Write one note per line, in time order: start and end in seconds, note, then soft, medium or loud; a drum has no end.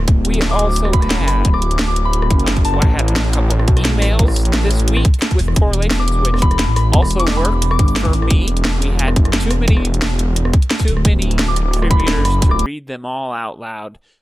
0.08 1.01 D1 loud
0.08 kick loud
0.08 closed hi-hat medium
0.25 closed hi-hat medium
0.34 closed hi-hat soft
0.42 snare loud
0.42 closed hi-hat medium
0.51 0.71 D6 medium
0.59 closed hi-hat medium
0.76 closed hi-hat medium
0.85 cross-stick medium
0.93 1.14 B5 medium
0.93 kick loud
0.93 closed hi-hat medium
1.02 1.18 D1 loud
1.02 cross-stick medium
1.02 closed hi-hat soft
1.10 snare loud
1.10 closed hi-hat medium
1.19 1.44 F#1 medium
1.28 1.54 B5 medium
1.28 cross-stick medium
1.28 open hi-hat medium
1.45 2.29 D1 loud
1.45 kick loud
1.45 closed hi-hat medium
1.54 1.79 D6 medium
1.54 cross-stick medium
1.62 closed hi-hat medium
1.71 closed hi-hat soft
1.79 snare loud
1.79 closed hi-hat medium
1.88 2.03 D6 medium
1.96 closed hi-hat medium
2.05 2.26 B5 medium
2.13 closed hi-hat medium
2.22 cross-stick medium
2.31 2.64 F#1 loud
2.31 kick loud
2.31 closed hi-hat medium
2.39 closed hi-hat soft
2.48 snare loud
2.48 closed hi-hat medium
2.57 kick medium
2.57 closed hi-hat soft
2.65 2.80 F#1 loud
2.65 2.86 A5 medium
2.65 open hi-hat medium
2.74 cross-stick soft
2.82 3.66 A1 loud
2.82 kick loud
2.82 closed hi-hat loud
2.99 closed hi-hat medium
3.08 closed hi-hat soft
3.16 snare loud
3.16 closed hi-hat loud
3.33 closed hi-hat medium
3.50 closed hi-hat loud
3.59 cross-stick medium
3.68 3.92 B1 medium
3.68 kick medium
3.68 closed hi-hat medium
3.77 cross-stick medium
3.77 closed hi-hat soft
3.85 snare loud
3.85 closed hi-hat medium
3.94 4.18 A1 medium
4.02 cross-stick medium
4.02 open hi-hat medium
4.19 5.04 A1 loud
4.19 kick loud
4.19 closed hi-hat loud
4.28 cross-stick medium
4.36 closed hi-hat medium
4.45 closed hi-hat soft
4.53 snare loud
4.53 closed hi-hat loud
4.71 closed hi-hat medium
4.80 closed hi-hat soft
4.88 closed hi-hat loud
4.97 cross-stick medium
5.05 kick loud
5.05 closed hi-hat medium
5.14 closed hi-hat soft
5.22 snare loud
5.22 closed hi-hat loud
5.31 kick medium
5.31 closed hi-hat soft
5.39 5.55 E1 medium
5.39 open hi-hat medium
5.48 cross-stick soft
5.56 6.50 E1 loud
5.56 kick loud
5.56 closed hi-hat loud
5.73 closed hi-hat medium
5.82 closed hi-hat soft
5.91 snare loud
5.91 closed hi-hat loud
6.00 6.20 D6 medium
6.08 closed hi-hat medium
6.25 closed hi-hat loud
6.34 cross-stick medium
6.42 6.63 B5 medium
6.42 kick loud
6.42 closed hi-hat medium
6.51 6.66 E1 loud
6.51 cross-stick medium
6.51 closed hi-hat soft
6.59 snare loud
6.59 closed hi-hat loud
6.68 6.92 A1 medium
6.76 7.02 B5 medium
6.76 cross-stick medium
6.76 open hi-hat medium
6.93 7.78 E1 loud
6.93 kick loud
6.93 closed hi-hat medium
7.02 cross-stick medium
7.11 closed hi-hat medium
7.20 7.35 D6 medium
7.20 closed hi-hat soft
7.28 snare loud
7.28 closed hi-hat medium
7.37 7.57 B5 medium
7.45 closed hi-hat medium
7.62 closed hi-hat medium
7.71 8.19 D6 medium
7.71 cross-stick medium
7.79 8.12 G1 loud
7.79 kick loud
7.79 closed hi-hat medium
7.88 closed hi-hat soft
7.96 snare loud
7.96 closed hi-hat loud
8.05 kick medium
8.05 closed hi-hat soft
8.13 8.29 A1 loud
8.13 open hi-hat medium
8.22 cross-stick soft
8.30 9.15 E1 loud
8.30 kick loud
8.30 closed hi-hat medium
8.48 closed hi-hat medium
8.57 closed hi-hat soft
8.65 snare loud
8.65 closed hi-hat medium
8.82 closed hi-hat medium
8.99 closed hi-hat medium
9.08 cross-stick medium
9.16 9.41 F#1 medium
9.16 kick loud
9.16 closed hi-hat medium
9.25 cross-stick medium
9.25 closed hi-hat soft
9.33 snare loud
9.33 closed hi-hat medium
9.42 9.66 E1 medium
9.51 cross-stick medium
9.51 open hi-hat medium
9.68 10.52 E1 loud
9.68 kick loud
9.68 closed hi-hat medium
9.77 cross-stick medium
9.85 closed hi-hat medium
9.94 closed hi-hat soft
10.02 snare loud
10.02 closed hi-hat medium
10.19 closed hi-hat medium
10.36 closed hi-hat medium
10.45 cross-stick medium
10.53 kick loud
10.53 closed hi-hat medium
10.62 closed hi-hat soft
10.71 snare loud
10.71 closed hi-hat medium
10.80 kick medium
10.80 closed hi-hat soft
10.88 11.03 D1 medium
10.88 open hi-hat medium
10.97 cross-stick soft
11.05 11.98 D1 loud
11.05 kick loud
11.05 closed hi-hat medium
11.22 closed hi-hat medium
11.31 closed hi-hat soft
11.39 snare loud
11.39 closed hi-hat medium
11.48 11.69 D6 medium
11.56 closed hi-hat medium
11.73 closed hi-hat medium
11.82 cross-stick medium
11.91 12.11 B5 loud
11.91 kick loud
11.91 closed hi-hat medium
12.00 12.15 D1 loud
12.00 cross-stick medium
12.00 closed hi-hat soft
12.08 snare loud
12.08 closed hi-hat medium
12.17 12.41 F#1 medium
12.25 12.51 B5 medium
12.25 cross-stick medium
12.25 open hi-hat medium
12.42 12.66 D1 loud
12.42 kick loud
12.42 closed hi-hat medium
12.51 12.66 D6 medium
12.51 cross-stick medium
12.59 closed hi-hat medium